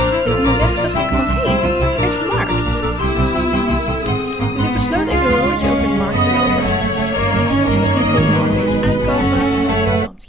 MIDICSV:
0, 0, Header, 1, 9, 480
1, 0, Start_track
1, 0, Tempo, 342270
1, 1346, Time_signature, 12, 3, 24, 8
1, 14136, End_track
2, 0, Start_track
2, 0, Title_t, "Violin section"
2, 0, Program_c, 0, 48
2, 0, Note_on_c, 0, 89, 55
2, 1290, Note_off_c, 0, 89, 0
2, 1317, Note_on_c, 0, 88, 55
2, 2735, Note_off_c, 0, 88, 0
2, 2741, Note_on_c, 0, 89, 47
2, 4194, Note_off_c, 0, 89, 0
2, 4226, Note_on_c, 0, 88, 43
2, 5647, Note_off_c, 0, 88, 0
2, 5674, Note_on_c, 0, 87, 38
2, 6900, Note_off_c, 0, 87, 0
2, 7161, Note_on_c, 0, 77, 49
2, 8540, Note_off_c, 0, 77, 0
2, 8607, Note_on_c, 0, 78, 43
2, 10033, Note_off_c, 0, 78, 0
2, 10035, Note_on_c, 0, 75, 57
2, 12842, Note_off_c, 0, 75, 0
2, 12881, Note_on_c, 0, 78, 60
2, 14136, Note_off_c, 0, 78, 0
2, 14136, End_track
3, 0, Start_track
3, 0, Title_t, "Violin section"
3, 0, Program_c, 1, 48
3, 388, Note_on_c, 1, 82, 44
3, 394, Note_on_c, 1, 86, 45
3, 484, Note_off_c, 1, 82, 0
3, 489, Note_off_c, 1, 86, 0
3, 623, Note_on_c, 1, 82, 61
3, 623, Note_on_c, 1, 86, 61
3, 841, Note_off_c, 1, 86, 0
3, 846, Note_off_c, 1, 82, 0
3, 858, Note_on_c, 1, 86, 49
3, 862, Note_on_c, 1, 82, 42
3, 956, Note_off_c, 1, 86, 0
3, 959, Note_off_c, 1, 82, 0
3, 1084, Note_on_c, 1, 82, 53
3, 1092, Note_on_c, 1, 86, 47
3, 1184, Note_off_c, 1, 82, 0
3, 1191, Note_off_c, 1, 86, 0
3, 1337, Note_on_c, 1, 79, 61
3, 1346, Note_on_c, 1, 84, 59
3, 1562, Note_off_c, 1, 79, 0
3, 1567, Note_off_c, 1, 84, 0
3, 1581, Note_on_c, 1, 79, 43
3, 1596, Note_on_c, 1, 84, 41
3, 1677, Note_off_c, 1, 79, 0
3, 1688, Note_off_c, 1, 84, 0
3, 1805, Note_on_c, 1, 79, 40
3, 1808, Note_on_c, 1, 84, 39
3, 1904, Note_off_c, 1, 79, 0
3, 1907, Note_off_c, 1, 84, 0
3, 2038, Note_on_c, 1, 84, 53
3, 2040, Note_on_c, 1, 79, 67
3, 2267, Note_off_c, 1, 84, 0
3, 2273, Note_off_c, 1, 79, 0
3, 2284, Note_on_c, 1, 84, 36
3, 2295, Note_on_c, 1, 79, 39
3, 2383, Note_off_c, 1, 84, 0
3, 2392, Note_off_c, 1, 79, 0
3, 2533, Note_on_c, 1, 79, 44
3, 2542, Note_on_c, 1, 84, 46
3, 2630, Note_off_c, 1, 79, 0
3, 2637, Note_off_c, 1, 84, 0
3, 2774, Note_on_c, 1, 82, 47
3, 2778, Note_on_c, 1, 86, 53
3, 2997, Note_off_c, 1, 82, 0
3, 2999, Note_off_c, 1, 86, 0
3, 3227, Note_on_c, 1, 82, 45
3, 3235, Note_on_c, 1, 86, 45
3, 3328, Note_off_c, 1, 82, 0
3, 3335, Note_off_c, 1, 86, 0
3, 3478, Note_on_c, 1, 86, 51
3, 3484, Note_on_c, 1, 82, 58
3, 3708, Note_off_c, 1, 86, 0
3, 3712, Note_off_c, 1, 82, 0
3, 3743, Note_on_c, 1, 86, 36
3, 3745, Note_on_c, 1, 82, 36
3, 3837, Note_off_c, 1, 86, 0
3, 3839, Note_off_c, 1, 82, 0
3, 3967, Note_on_c, 1, 86, 41
3, 3974, Note_on_c, 1, 82, 39
3, 4064, Note_off_c, 1, 86, 0
3, 4070, Note_off_c, 1, 82, 0
3, 4200, Note_on_c, 1, 79, 50
3, 4206, Note_on_c, 1, 84, 46
3, 4425, Note_off_c, 1, 79, 0
3, 4429, Note_off_c, 1, 84, 0
3, 4442, Note_on_c, 1, 79, 36
3, 4446, Note_on_c, 1, 84, 34
3, 4541, Note_off_c, 1, 79, 0
3, 4544, Note_off_c, 1, 84, 0
3, 4693, Note_on_c, 1, 79, 33
3, 4697, Note_on_c, 1, 84, 29
3, 4791, Note_off_c, 1, 79, 0
3, 4793, Note_off_c, 1, 84, 0
3, 4949, Note_on_c, 1, 79, 51
3, 4949, Note_on_c, 1, 84, 47
3, 5163, Note_off_c, 1, 84, 0
3, 5167, Note_off_c, 1, 79, 0
3, 5180, Note_on_c, 1, 84, 34
3, 5184, Note_on_c, 1, 79, 28
3, 5278, Note_off_c, 1, 84, 0
3, 5281, Note_off_c, 1, 79, 0
3, 5437, Note_on_c, 1, 84, 36
3, 5443, Note_on_c, 1, 79, 38
3, 5533, Note_off_c, 1, 84, 0
3, 5537, Note_off_c, 1, 79, 0
3, 5695, Note_on_c, 1, 84, 37
3, 5704, Note_on_c, 1, 78, 42
3, 5912, Note_off_c, 1, 84, 0
3, 5917, Note_off_c, 1, 78, 0
3, 6178, Note_on_c, 1, 78, 36
3, 6184, Note_on_c, 1, 84, 30
3, 6273, Note_off_c, 1, 78, 0
3, 6277, Note_off_c, 1, 84, 0
3, 6412, Note_on_c, 1, 84, 43
3, 6414, Note_on_c, 1, 78, 47
3, 6638, Note_off_c, 1, 84, 0
3, 6639, Note_off_c, 1, 78, 0
3, 6664, Note_on_c, 1, 84, 34
3, 6667, Note_on_c, 1, 78, 32
3, 6760, Note_off_c, 1, 84, 0
3, 6762, Note_off_c, 1, 78, 0
3, 6903, Note_on_c, 1, 78, 35
3, 6903, Note_on_c, 1, 84, 29
3, 6999, Note_off_c, 1, 78, 0
3, 6999, Note_off_c, 1, 84, 0
3, 7130, Note_on_c, 1, 68, 58
3, 7134, Note_on_c, 1, 73, 49
3, 7359, Note_off_c, 1, 68, 0
3, 7393, Note_on_c, 1, 68, 47
3, 7488, Note_off_c, 1, 68, 0
3, 7626, Note_on_c, 1, 68, 39
3, 7722, Note_off_c, 1, 68, 0
3, 7874, Note_on_c, 1, 68, 59
3, 8095, Note_off_c, 1, 68, 0
3, 8110, Note_on_c, 1, 68, 39
3, 8205, Note_off_c, 1, 68, 0
3, 8343, Note_on_c, 1, 68, 42
3, 8439, Note_off_c, 1, 68, 0
3, 8565, Note_on_c, 1, 69, 47
3, 8797, Note_off_c, 1, 69, 0
3, 9059, Note_on_c, 1, 69, 48
3, 9156, Note_off_c, 1, 69, 0
3, 9320, Note_on_c, 1, 69, 64
3, 9535, Note_off_c, 1, 69, 0
3, 9556, Note_on_c, 1, 69, 41
3, 9649, Note_off_c, 1, 69, 0
3, 9776, Note_on_c, 1, 69, 46
3, 9873, Note_off_c, 1, 69, 0
3, 10019, Note_on_c, 1, 70, 57
3, 10235, Note_off_c, 1, 70, 0
3, 10251, Note_on_c, 1, 70, 42
3, 10350, Note_off_c, 1, 70, 0
3, 10505, Note_on_c, 1, 70, 45
3, 10600, Note_off_c, 1, 70, 0
3, 10743, Note_on_c, 1, 70, 65
3, 10953, Note_off_c, 1, 70, 0
3, 10970, Note_on_c, 1, 70, 44
3, 11068, Note_off_c, 1, 70, 0
3, 11203, Note_on_c, 1, 70, 47
3, 11302, Note_off_c, 1, 70, 0
3, 11399, Note_off_c, 1, 73, 0
3, 11425, Note_on_c, 1, 68, 61
3, 11431, Note_on_c, 1, 71, 43
3, 11663, Note_off_c, 1, 68, 0
3, 11902, Note_on_c, 1, 68, 39
3, 12004, Note_off_c, 1, 68, 0
3, 12153, Note_on_c, 1, 68, 62
3, 12354, Note_off_c, 1, 68, 0
3, 12371, Note_on_c, 1, 68, 41
3, 12475, Note_off_c, 1, 68, 0
3, 12639, Note_on_c, 1, 68, 51
3, 12737, Note_off_c, 1, 68, 0
3, 12848, Note_on_c, 1, 69, 57
3, 12848, Note_on_c, 1, 73, 50
3, 12878, Note_off_c, 1, 71, 0
3, 13084, Note_off_c, 1, 69, 0
3, 13101, Note_on_c, 1, 69, 50
3, 13202, Note_off_c, 1, 69, 0
3, 13358, Note_on_c, 1, 69, 43
3, 13455, Note_off_c, 1, 69, 0
3, 13596, Note_on_c, 1, 69, 63
3, 13822, Note_off_c, 1, 69, 0
3, 13851, Note_on_c, 1, 69, 42
3, 13945, Note_off_c, 1, 69, 0
3, 14087, Note_on_c, 1, 69, 49
3, 14136, Note_off_c, 1, 69, 0
3, 14136, Note_off_c, 1, 73, 0
3, 14136, End_track
4, 0, Start_track
4, 0, Title_t, "Clarinet"
4, 0, Program_c, 2, 71
4, 0, Note_on_c, 2, 72, 83
4, 373, Note_on_c, 2, 69, 78
4, 394, Note_off_c, 2, 72, 0
4, 641, Note_on_c, 2, 70, 60
4, 662, Note_off_c, 2, 69, 0
4, 1074, Note_off_c, 2, 70, 0
4, 1083, Note_on_c, 2, 74, 69
4, 1195, Note_off_c, 2, 74, 0
4, 1327, Note_on_c, 2, 76, 73
4, 2039, Note_on_c, 2, 72, 65
4, 2060, Note_off_c, 2, 76, 0
4, 2778, Note_on_c, 2, 70, 68
4, 2799, Note_off_c, 2, 72, 0
4, 3146, Note_on_c, 2, 69, 55
4, 3167, Note_off_c, 2, 70, 0
4, 3226, Note_off_c, 2, 69, 0
4, 3235, Note_on_c, 2, 67, 64
4, 3347, Note_off_c, 2, 67, 0
4, 3487, Note_on_c, 2, 65, 51
4, 3650, Note_off_c, 2, 65, 0
4, 3841, Note_on_c, 2, 70, 52
4, 3948, Note_off_c, 2, 70, 0
4, 3956, Note_on_c, 2, 69, 56
4, 4068, Note_off_c, 2, 69, 0
4, 4200, Note_on_c, 2, 67, 59
4, 4695, Note_on_c, 2, 65, 51
4, 4716, Note_off_c, 2, 67, 0
4, 4937, Note_off_c, 2, 65, 0
4, 4955, Note_on_c, 2, 67, 53
4, 5323, Note_on_c, 2, 70, 41
4, 5344, Note_off_c, 2, 67, 0
4, 5448, Note_on_c, 2, 69, 47
4, 5469, Note_off_c, 2, 70, 0
4, 5654, Note_off_c, 2, 69, 0
4, 5663, Note_on_c, 2, 68, 53
4, 6388, Note_off_c, 2, 68, 0
4, 14136, End_track
5, 0, Start_track
5, 0, Title_t, "Viola section"
5, 0, Program_c, 3, 48
5, 0, Note_on_c, 3, 62, 59
5, 155, Note_off_c, 3, 62, 0
5, 170, Note_on_c, 3, 64, 55
5, 262, Note_off_c, 3, 64, 0
5, 380, Note_on_c, 3, 65, 55
5, 1320, Note_off_c, 3, 65, 0
5, 1330, Note_on_c, 3, 64, 55
5, 1428, Note_off_c, 3, 64, 0
5, 1573, Note_on_c, 3, 62, 48
5, 1812, Note_off_c, 3, 62, 0
5, 1833, Note_on_c, 3, 60, 54
5, 2045, Note_on_c, 3, 64, 56
5, 2067, Note_off_c, 3, 60, 0
5, 2292, Note_on_c, 3, 65, 52
5, 2293, Note_off_c, 3, 64, 0
5, 2536, Note_off_c, 3, 65, 0
5, 2538, Note_on_c, 3, 64, 56
5, 2777, Note_off_c, 3, 64, 0
5, 2778, Note_on_c, 3, 62, 56
5, 3468, Note_off_c, 3, 62, 0
5, 3485, Note_on_c, 3, 62, 44
5, 4194, Note_off_c, 3, 62, 0
5, 4218, Note_on_c, 3, 64, 53
5, 5644, Note_off_c, 3, 64, 0
5, 5685, Note_on_c, 3, 60, 41
5, 6783, Note_off_c, 3, 60, 0
5, 8608, Note_on_c, 3, 75, 65
5, 9265, Note_off_c, 3, 75, 0
5, 9326, Note_on_c, 3, 73, 52
5, 10754, Note_off_c, 3, 73, 0
5, 10758, Note_on_c, 3, 70, 56
5, 10984, Note_off_c, 3, 70, 0
5, 10986, Note_on_c, 3, 73, 53
5, 11223, Note_off_c, 3, 73, 0
5, 11225, Note_on_c, 3, 75, 56
5, 11462, Note_off_c, 3, 75, 0
5, 11462, Note_on_c, 3, 73, 68
5, 11700, Note_off_c, 3, 73, 0
5, 11702, Note_on_c, 3, 71, 59
5, 11930, Note_off_c, 3, 71, 0
5, 11947, Note_on_c, 3, 71, 51
5, 12897, Note_off_c, 3, 71, 0
5, 12901, Note_on_c, 3, 69, 52
5, 13596, Note_off_c, 3, 69, 0
5, 13611, Note_on_c, 3, 73, 60
5, 13833, Note_on_c, 3, 71, 58
5, 13846, Note_off_c, 3, 73, 0
5, 14071, Note_off_c, 3, 71, 0
5, 14074, Note_on_c, 3, 69, 59
5, 14136, Note_off_c, 3, 69, 0
5, 14136, End_track
6, 0, Start_track
6, 0, Title_t, "Trombone section"
6, 0, Program_c, 4, 61
6, 7141, Note_on_c, 4, 49, 62
6, 7142, Note_on_c, 4, 56, 56
6, 8530, Note_off_c, 4, 56, 0
6, 8601, Note_on_c, 4, 57, 51
6, 9965, Note_off_c, 4, 49, 0
6, 9974, Note_off_c, 4, 57, 0
6, 10033, Note_on_c, 4, 51, 63
6, 10034, Note_on_c, 4, 61, 60
6, 11409, Note_off_c, 4, 61, 0
6, 11459, Note_on_c, 4, 47, 58
6, 12835, Note_off_c, 4, 47, 0
6, 12841, Note_off_c, 4, 51, 0
6, 12879, Note_on_c, 4, 49, 64
6, 12890, Note_on_c, 4, 57, 63
6, 14136, Note_off_c, 4, 49, 0
6, 14136, Note_off_c, 4, 57, 0
6, 14136, End_track
7, 0, Start_track
7, 0, Title_t, "Cello section"
7, 0, Program_c, 5, 48
7, 397, Note_on_c, 5, 46, 43
7, 492, Note_off_c, 5, 46, 0
7, 625, Note_on_c, 5, 46, 62
7, 722, Note_off_c, 5, 46, 0
7, 872, Note_on_c, 5, 46, 41
7, 967, Note_off_c, 5, 46, 0
7, 1108, Note_on_c, 5, 46, 42
7, 1203, Note_off_c, 5, 46, 0
7, 1345, Note_on_c, 5, 48, 61
7, 1441, Note_off_c, 5, 48, 0
7, 1577, Note_on_c, 5, 48, 42
7, 1674, Note_off_c, 5, 48, 0
7, 1834, Note_on_c, 5, 48, 42
7, 1927, Note_off_c, 5, 48, 0
7, 2057, Note_on_c, 5, 48, 55
7, 2154, Note_off_c, 5, 48, 0
7, 2286, Note_on_c, 5, 48, 44
7, 2385, Note_off_c, 5, 48, 0
7, 2543, Note_on_c, 5, 48, 45
7, 2637, Note_off_c, 5, 48, 0
7, 2784, Note_on_c, 5, 46, 53
7, 2878, Note_off_c, 5, 46, 0
7, 3254, Note_on_c, 5, 46, 37
7, 3350, Note_off_c, 5, 46, 0
7, 3498, Note_on_c, 5, 46, 51
7, 3593, Note_off_c, 5, 46, 0
7, 3722, Note_on_c, 5, 46, 41
7, 3820, Note_off_c, 5, 46, 0
7, 3966, Note_on_c, 5, 46, 34
7, 4063, Note_off_c, 5, 46, 0
7, 4217, Note_on_c, 5, 48, 52
7, 4312, Note_off_c, 5, 48, 0
7, 4450, Note_on_c, 5, 48, 35
7, 4547, Note_off_c, 5, 48, 0
7, 4688, Note_on_c, 5, 48, 37
7, 4786, Note_off_c, 5, 48, 0
7, 4928, Note_on_c, 5, 48, 38
7, 5027, Note_off_c, 5, 48, 0
7, 5176, Note_on_c, 5, 48, 35
7, 5275, Note_off_c, 5, 48, 0
7, 5427, Note_on_c, 5, 48, 33
7, 5525, Note_off_c, 5, 48, 0
7, 5666, Note_on_c, 5, 44, 39
7, 5765, Note_off_c, 5, 44, 0
7, 6159, Note_on_c, 5, 44, 32
7, 6162, Note_on_c, 5, 58, 47
7, 6258, Note_off_c, 5, 44, 0
7, 6260, Note_off_c, 5, 58, 0
7, 6397, Note_on_c, 5, 44, 42
7, 6397, Note_on_c, 5, 59, 47
7, 6497, Note_off_c, 5, 44, 0
7, 6652, Note_on_c, 5, 44, 33
7, 6751, Note_off_c, 5, 44, 0
7, 6884, Note_off_c, 5, 59, 0
7, 6906, Note_on_c, 5, 44, 31
7, 6914, Note_on_c, 5, 63, 52
7, 7002, Note_off_c, 5, 44, 0
7, 7149, Note_off_c, 5, 63, 0
7, 7153, Note_on_c, 5, 65, 72
7, 7859, Note_off_c, 5, 65, 0
7, 7864, Note_on_c, 5, 61, 58
7, 8570, Note_off_c, 5, 61, 0
7, 8592, Note_on_c, 5, 59, 62
7, 9292, Note_off_c, 5, 59, 0
7, 9297, Note_on_c, 5, 57, 60
7, 9760, Note_off_c, 5, 57, 0
7, 9776, Note_on_c, 5, 57, 57
7, 10014, Note_off_c, 5, 57, 0
7, 10028, Note_on_c, 5, 58, 66
7, 10497, Note_off_c, 5, 58, 0
7, 10508, Note_on_c, 5, 61, 61
7, 10740, Note_on_c, 5, 58, 59
7, 10745, Note_off_c, 5, 61, 0
7, 11931, Note_on_c, 5, 54, 65
7, 11936, Note_off_c, 5, 58, 0
7, 12166, Note_on_c, 5, 56, 55
7, 12173, Note_off_c, 5, 54, 0
7, 12623, Note_on_c, 5, 59, 71
7, 12648, Note_off_c, 5, 56, 0
7, 12871, Note_off_c, 5, 59, 0
7, 12885, Note_on_c, 5, 61, 71
7, 13592, Note_on_c, 5, 57, 62
7, 13603, Note_off_c, 5, 61, 0
7, 14136, Note_off_c, 5, 57, 0
7, 14136, End_track
8, 0, Start_track
8, 0, Title_t, "Timpani"
8, 0, Program_c, 6, 47
8, 11465, Note_on_c, 6, 44, 64
8, 12129, Note_off_c, 6, 44, 0
8, 14136, End_track
9, 0, Start_track
9, 0, Title_t, "Double bass section"
9, 0, Program_c, 7, 48
9, 379, Note_on_c, 7, 34, 44
9, 478, Note_off_c, 7, 34, 0
9, 611, Note_on_c, 7, 34, 63
9, 710, Note_off_c, 7, 34, 0
9, 843, Note_on_c, 7, 34, 43
9, 944, Note_off_c, 7, 34, 0
9, 1072, Note_on_c, 7, 34, 44
9, 1175, Note_off_c, 7, 34, 0
9, 1324, Note_on_c, 7, 36, 56
9, 1423, Note_off_c, 7, 36, 0
9, 1556, Note_on_c, 7, 36, 44
9, 1657, Note_off_c, 7, 36, 0
9, 1809, Note_on_c, 7, 36, 43
9, 1907, Note_off_c, 7, 36, 0
9, 2063, Note_on_c, 7, 36, 63
9, 2158, Note_off_c, 7, 36, 0
9, 2300, Note_on_c, 7, 36, 41
9, 2396, Note_off_c, 7, 36, 0
9, 2532, Note_on_c, 7, 36, 38
9, 2629, Note_off_c, 7, 36, 0
9, 2779, Note_on_c, 7, 34, 54
9, 2874, Note_off_c, 7, 34, 0
9, 3257, Note_on_c, 7, 34, 37
9, 3352, Note_off_c, 7, 34, 0
9, 3496, Note_on_c, 7, 34, 61
9, 3591, Note_off_c, 7, 34, 0
9, 3746, Note_on_c, 7, 34, 40
9, 3839, Note_off_c, 7, 34, 0
9, 3973, Note_on_c, 7, 34, 37
9, 4069, Note_off_c, 7, 34, 0
9, 4225, Note_on_c, 7, 36, 53
9, 4319, Note_off_c, 7, 36, 0
9, 4470, Note_on_c, 7, 36, 40
9, 4564, Note_off_c, 7, 36, 0
9, 4705, Note_on_c, 7, 36, 33
9, 4800, Note_off_c, 7, 36, 0
9, 4934, Note_on_c, 7, 36, 45
9, 5032, Note_off_c, 7, 36, 0
9, 5195, Note_on_c, 7, 36, 33
9, 5290, Note_off_c, 7, 36, 0
9, 5435, Note_on_c, 7, 36, 33
9, 5531, Note_off_c, 7, 36, 0
9, 5699, Note_on_c, 7, 32, 44
9, 5791, Note_off_c, 7, 32, 0
9, 6189, Note_on_c, 7, 32, 33
9, 6282, Note_off_c, 7, 32, 0
9, 6428, Note_on_c, 7, 32, 49
9, 6522, Note_off_c, 7, 32, 0
9, 6680, Note_on_c, 7, 32, 29
9, 6773, Note_off_c, 7, 32, 0
9, 6922, Note_on_c, 7, 32, 28
9, 7014, Note_off_c, 7, 32, 0
9, 7164, Note_on_c, 7, 37, 59
9, 7256, Note_off_c, 7, 37, 0
9, 7404, Note_on_c, 7, 37, 45
9, 7496, Note_off_c, 7, 37, 0
9, 7628, Note_on_c, 7, 37, 44
9, 7724, Note_off_c, 7, 37, 0
9, 7887, Note_on_c, 7, 37, 55
9, 7980, Note_off_c, 7, 37, 0
9, 8124, Note_on_c, 7, 37, 39
9, 8217, Note_off_c, 7, 37, 0
9, 8363, Note_on_c, 7, 37, 42
9, 8455, Note_off_c, 7, 37, 0
9, 8603, Note_on_c, 7, 30, 53
9, 8695, Note_off_c, 7, 30, 0
9, 9085, Note_on_c, 7, 30, 43
9, 9177, Note_off_c, 7, 30, 0
9, 9322, Note_on_c, 7, 30, 59
9, 9414, Note_off_c, 7, 30, 0
9, 9566, Note_on_c, 7, 30, 37
9, 9657, Note_off_c, 7, 30, 0
9, 9804, Note_on_c, 7, 30, 38
9, 9896, Note_off_c, 7, 30, 0
9, 10052, Note_on_c, 7, 31, 56
9, 10143, Note_off_c, 7, 31, 0
9, 10283, Note_on_c, 7, 31, 46
9, 10375, Note_off_c, 7, 31, 0
9, 10531, Note_on_c, 7, 31, 44
9, 10621, Note_off_c, 7, 31, 0
9, 10761, Note_on_c, 7, 31, 62
9, 10853, Note_off_c, 7, 31, 0
9, 11000, Note_on_c, 7, 31, 43
9, 11092, Note_off_c, 7, 31, 0
9, 11249, Note_on_c, 7, 31, 45
9, 11339, Note_off_c, 7, 31, 0
9, 11481, Note_on_c, 7, 32, 64
9, 11572, Note_off_c, 7, 32, 0
9, 11955, Note_on_c, 7, 32, 41
9, 12047, Note_off_c, 7, 32, 0
9, 12186, Note_on_c, 7, 32, 65
9, 12279, Note_off_c, 7, 32, 0
9, 12430, Note_on_c, 7, 32, 43
9, 12523, Note_off_c, 7, 32, 0
9, 12662, Note_on_c, 7, 32, 42
9, 12756, Note_off_c, 7, 32, 0
9, 12896, Note_on_c, 7, 30, 62
9, 12991, Note_off_c, 7, 30, 0
9, 13119, Note_on_c, 7, 30, 48
9, 13216, Note_off_c, 7, 30, 0
9, 13357, Note_on_c, 7, 30, 46
9, 13454, Note_off_c, 7, 30, 0
9, 13606, Note_on_c, 7, 30, 61
9, 13701, Note_off_c, 7, 30, 0
9, 13840, Note_on_c, 7, 30, 42
9, 13936, Note_off_c, 7, 30, 0
9, 14072, Note_on_c, 7, 30, 43
9, 14136, Note_off_c, 7, 30, 0
9, 14136, End_track
0, 0, End_of_file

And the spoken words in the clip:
En onderweg zag ik van, hé, hey, er is markt. Ehm, dus ik besloot even een rondje over de markt te lopen. En misschien voel je me al een beetje aankopen. Want